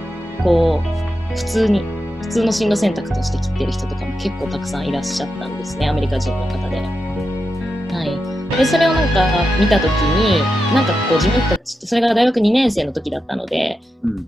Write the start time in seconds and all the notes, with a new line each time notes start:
Already playing: E1 E3 F#3 G#3 B3 E4 G#4
0.39 E1 E2 F#5
0.85 E4 D#5
1.30 B3 B4
1.75 E3 G#4
2.20 G#3
2.65 E3 B4
3.10 F#1 F#2 C#4 A#4 F#5
3.56 F#4
4.01 C#4
4.46 F#3
4.90 A#3
5.35 F#3
5.81 F#1 F#2 F#5
6.26 F#4 D#5
6.71 C#4 C#5
7.16 F#3 A#4
7.61 A#3
8.06 F#3 C#5
8.51 G#1 G#2 D#3 G#3 B3 D#4 F#4 G#4 B4 G#5
8.95 G#1 G#3 B3 D#4 G#4
9.41 G#1 G#3 B3 D#4 G#4
9.86 G#1 G#3 B3 D#4 G#4 C#5 D#5
10.31 G#2 G#3 B3 D#4 G#4 D#5
10.76 G#3 B3 D#4 G#4 E5 D#6
11.20 G#1 G#2 D#3 G#3 B3 D#4 G#4 F#5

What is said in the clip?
こう普通に普通の進路選択として来てる人とかも結構たくさんいらっしゃったんですねアメリカ人の方で。はい、でそれをなんか見た時になんかこう自分たちそれが大学2年生の時だったのでうん。